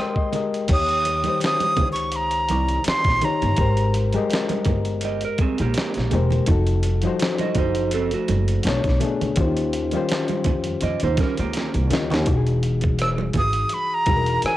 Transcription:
Already playing: reed electric piano G#3 G4 A#4 D#5, flute C6
0.00 reed electric piano G5
0.16 reed electric piano D#5, kick
0.32 reed electric piano G#3 G4 A#4 D#5, closed hi-hat, muted conga, low conga
0.54 closed hi-hat
0.68 upright bass D#2, reed electric piano D#3 D#4 G4 C#5, kick, closed hi-hat, crash, muted conga
0.73 flute D#6
0.89 closed hi-hat
1.05 closed hi-hat, muted conga
1.24 reed electric piano D#3 D#4 G4, closed hi-hat, high conga
1.28 reed electric piano C5
1.40 snare, closed hi-hat, muted conga
1.45 flute D#6
1.60 closed hi-hat, high conga
1.76 upright bass C#2, kick, closed hi-hat, muted conga, low conga
1.92 flute C#6, closed hi-hat
2.12 closed hi-hat
2.16 flute A#5
2.31 closed hi-hat
2.49 upright bass C2, closed hi-hat, high conga
2.69 closed hi-hat
2.84 flute C6, muted upright bass stroke, snare, closed hi-hat, muted conga
3.04 upright bass A#1, kick, snare, closed hi-hat
3.21 reed electric piano D#3 D#4 G4 C#5, flute A#5, closed hi-hat, muted conga, low conga
3.42 upright bass G1, closed hi-hat, low conga
3.57 upright bass G#1, reed electric piano G#3 G4 A#4, kick, closed hi-hat
3.61 reed electric piano C5
3.77 closed hi-hat
3.94 closed hi-hat, muted conga
4.13 reed electric piano G#3 G4, closed hi-hat, high conga
4.17 reed electric piano A#4 D#5
4.30 snare, closed hi-hat, muted conga
4.49 closed hi-hat, high conga
4.65 upright bass G1, kick, closed hi-hat, muted conga, low conga
4.85 closed hi-hat
5.01 clean electric guitar G4 D#5, closed hi-hat, muted conga
5.21 clean electric guitar A#4, closed hi-hat
5.38 clean electric guitar C4 G#4, muted upright bass stroke, kick, closed hi-hat, high conga
5.58 upright bass A#1, clean electric guitar A#3 G4, closed hi-hat
5.74 snare, closed hi-hat, muted conga
5.94 upright bass A#1, snare, closed hi-hat
6.11 upright bass E1, reed electric piano G#3 G4 A#4 C5, closed hi-hat, low conga
6.30 closed hi-hat, low conga
6.46 upright bass F1, reed electric piano F3 D#4 F#4, kick, closed hi-hat, muted conga
6.51 reed electric piano A4
6.67 closed hi-hat
6.83 closed hi-hat, muted conga
7.02 reed electric piano F3 D#4, closed hi-hat, high conga
7.06 reed electric piano F#4 C5
7.20 snare, closed hi-hat, muted conga
7.38 clean electric guitar F#4 D#5, closed hi-hat, high conga
7.55 upright bass F#1, clean electric guitar D#4 C5, kick, closed hi-hat, muted conga, low conga
7.75 closed hi-hat
7.91 clean electric guitar C4 A4, closed hi-hat, muted conga
8.11 clean electric guitar A3 F#4, closed hi-hat
8.28 upright bass F#1, closed hi-hat, muted conga, high conga
8.48 closed hi-hat
8.63 upright bass B1, reed electric piano B2 A3, snare, closed hi-hat, muted conga
8.68 reed electric piano D4 C#5
8.84 upright bass B1, kick, snare, closed hi-hat
9.00 reed electric piano B2 A3 D4, closed hi-hat, low conga
9.05 reed electric piano G#4
9.21 upright bass D2, closed hi-hat, low conga
9.36 upright bass D#2, reed electric piano D#3 C#4 F4, kick, closed hi-hat
9.40 reed electric piano G4 C5
9.57 closed hi-hat
9.73 closed hi-hat
9.91 reed electric piano D#3 C#4 F4, closed hi-hat, high conga
9.96 reed electric piano G4 C5
10.09 snare, closed hi-hat
10.28 closed hi-hat, high conga
10.44 upright bass F2, kick, closed hi-hat, muted conga, low conga
10.64 closed hi-hat, high conga
10.81 upright bass F2, clean electric guitar G4 D#5, closed hi-hat, muted conga
11.00 upright bass D#2, clean electric guitar C5, closed hi-hat
11.04 clean electric guitar D#4
11.17 clean electric guitar C#4 A#4, kick, snare, closed hi-hat, high conga
11.37 upright bass C#2, clean electric guitar A#3 G4, closed hi-hat
11.53 snare, closed hi-hat
11.74 upright bass C2, closed hi-hat
11.90 upright bass D2, reed electric piano D#3 C#4 F4 G4, snare, closed hi-hat, muted conga, low conga
11.94 reed electric piano D#5
12.10 upright bass D#2, snare, closed hi-hat, low conga
12.26 upright bass E1, reed electric piano E3 D#4 F#4, kick, closed hi-hat
12.31 reed electric piano G4
12.37 reed electric piano G#4
12.46 closed hi-hat
12.63 closed hi-hat
12.81 kick, closed hi-hat, high conga
12.98 cross-stick, closed hi-hat, muted conga
13.03 flute E6
13.18 high conga
13.33 upright bass G#1, kick, closed hi-hat, muted conga, low conga
13.38 flute D#6
13.53 closed hi-hat
13.69 closed hi-hat, muted conga
13.74 flute B5
13.94 flute A#5
14.06 upright bass E1, reed electric piano E3 D#4 F#4, kick, cross-stick, closed hi-hat, high conga
14.10 reed electric piano G#4
14.17 reed electric piano A#4
14.26 closed hi-hat
14.42 flute G#5, muted upright bass stroke, cross-stick, closed hi-hat

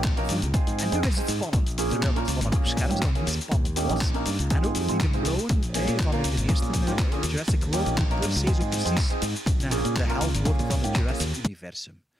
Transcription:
Already playing: fingered electric bass A#1, grand piano A#3 C#4 D#4 G4
0.04 kick, clap, closed hi-hat, shaker
0.17 grand piano A#3 C#4 D#4 A#4, closed hi-hat
0.29 fingered electric bass G2, open hi-hat, shaker
0.42 fingered electric bass C#2, closed hi-hat, shaker
0.54 grand piano C4 D#4 F4 G#4, kick, closed hi-hat, shaker
0.67 fingered electric bass G#2, closed hi-hat, shaker
0.79 open hi-hat, shaker
0.92 fingered electric bass F2, grand piano C4 D#4 F4 G#4, closed hi-hat, shaker
1.03 kick, clap, closed hi-hat, shaker
1.17 grand piano C4 D#4 F4 G#4, closed hi-hat
1.28 fingered electric bass G#2, open hi-hat, shaker
1.42 shaker
1.53 fingered electric bass A#1, kick, closed hi-hat, shaker
1.67 closed hi-hat, shaker
1.78 grand piano A#3 C#4 F4 G#4, open hi-hat, shaker
1.91 fingered electric bass A#2, closed hi-hat, shaker
2.03 kick, clap, closed hi-hat, shaker
2.16 grand piano A#3 C#4 F4 A#4, closed hi-hat
2.28 fingered electric bass C#2, open hi-hat, shaker
2.41 fingered electric bass G#1, closed hi-hat, shaker
2.52 grand piano A#3 C#4 F4 G#4, kick, closed hi-hat, shaker
2.66 fingered electric bass A#2, closed hi-hat, shaker
2.77 kick, open hi-hat, shaker
2.90 fingered electric bass G#2, grand piano A#3 C#4 F4 G4, closed hi-hat, shaker
3.02 kick, clap, closed hi-hat, shaker
3.15 grand piano A#3 C#4 F4 G#4, closed hi-hat
3.27 fingered electric bass D#2, open hi-hat, shaker
3.41 shaker
3.51 fingered electric bass D#2, kick, closed hi-hat, shaker
3.65 closed hi-hat, shaker
3.76 grand piano A#3 C#4 D#4 G4, open hi-hat, shaker
3.90 fingered electric bass A#1, closed hi-hat, shaker
4.01 kick, clap, closed hi-hat, shaker
4.14 grand piano A#3 C#4 D#4 A#4, closed hi-hat
4.26 fingered electric bass G2, open hi-hat, shaker
4.39 fingered electric bass C#2, closed hi-hat, shaker
4.50 grand piano C4 D#4 F4 G#4, kick, closed hi-hat, shaker
4.64 fingered electric bass G#2, closed hi-hat, shaker
4.75 fingered electric bass F2, open hi-hat, shaker
4.88 fingered electric bass G#2, grand piano C4 D#4 F4 G#4, closed hi-hat, shaker
5.00 kick, clap, closed hi-hat, shaker
5.13 grand piano C4 D#4 F4 G#4, closed hi-hat
5.25 fingered electric bass C2, open hi-hat, shaker
5.39 shaker
5.49 fingered electric bass A#1, kick, closed hi-hat, ride, shaker
5.63 closed hi-hat, shaker
5.74 grand piano A#3 C#4 F4 G#4, open hi-hat, ride, shaker
5.88 fingered electric bass A#2, closed hi-hat, shaker
5.99 kick, clap, closed hi-hat, ride, shaker
6.12 grand piano A#3 C#4 F4 A#4, closed hi-hat
6.24 fingered electric bass C#2, open hi-hat, ride, shaker
6.37 fingered electric bass G#1, closed hi-hat, shaker
6.48 grand piano A#3 C#4 F4 G#4, kick, closed hi-hat, ride, shaker
6.62 fingered electric bass A#2, closed hi-hat, shaker
6.73 kick, open hi-hat, ride, shaker
6.87 fingered electric bass G#2, grand piano A#3 C#4 F4 G4, closed hi-hat, shaker
6.98 kick, clap, closed hi-hat, ride, shaker
7.12 grand piano A#3 C#4 F4 G#4, closed hi-hat
7.23 fingered electric bass D#2, open hi-hat, ride, shaker
7.37 shaker
7.48 fingered electric bass D#2, kick, closed hi-hat, ride, shaker
7.61 closed hi-hat, shaker
7.72 grand piano A#3 C#4 D#4 G4, open hi-hat, ride, shaker
7.86 fingered electric bass A#1, closed hi-hat, shaker
7.97 kick, clap, closed hi-hat, ride, shaker
8.10 grand piano A#3 C#4 D#4 A#4, closed hi-hat
8.22 fingered electric bass G2, open hi-hat, ride, shaker
8.36 fingered electric bass C#2, closed hi-hat, shaker
8.47 grand piano C4 D#4 F4 G#4, kick, closed hi-hat, ride, shaker
8.61 fingered electric bass G#2, closed hi-hat, shaker
8.72 open hi-hat, ride, shaker
8.85 fingered electric bass F2, grand piano C4 D#4 F4 G#4, closed hi-hat, shaker
8.97 kick, clap, closed hi-hat, ride, shaker
9.10 grand piano C4 D#4 F4 G#4, closed hi-hat
9.22 fingered electric bass G#2, open hi-hat, ride, shaker
9.36 shaker
9.46 fingered electric bass A#1, kick, closed hi-hat, ride, shaker
9.60 closed hi-hat, shaker
9.71 grand piano A#3 C#4 F4 G#4, open hi-hat, ride, shaker
9.85 fingered electric bass A#2, closed hi-hat, shaker
9.96 kick, clap, closed hi-hat, ride, shaker
10.09 grand piano A#3 C#4 F4 A#4, closed hi-hat
10.21 fingered electric bass C#2, open hi-hat, ride, shaker
10.35 fingered electric bass G#1, closed hi-hat, shaker
10.45 grand piano A#3 C#4 F4 G#4, kick, closed hi-hat, ride, shaker
10.59 fingered electric bass A#2, closed hi-hat, shaker
10.70 kick, open hi-hat, ride, shaker
10.83 fingered electric bass G#2, grand piano A#3 C#4 F4 G4, closed hi-hat, shaker
10.95 kick, clap, closed hi-hat, ride, shaker
11.08 grand piano A#3 C#4 F4 G#4, closed hi-hat
11.20 fingered electric bass D#2, open hi-hat, ride, shaker
11.34 shaker
11.45 fingered electric bass D#2, kick, closed hi-hat, ride

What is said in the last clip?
Voelen. En nu is het spannend. Terwijl dat wat ik op scherm zag niet spannend was. En ook die een blauwe hè, van in de eerste eh, Jurassic World moet per se zo precies de held worden van het Jurassic-universum.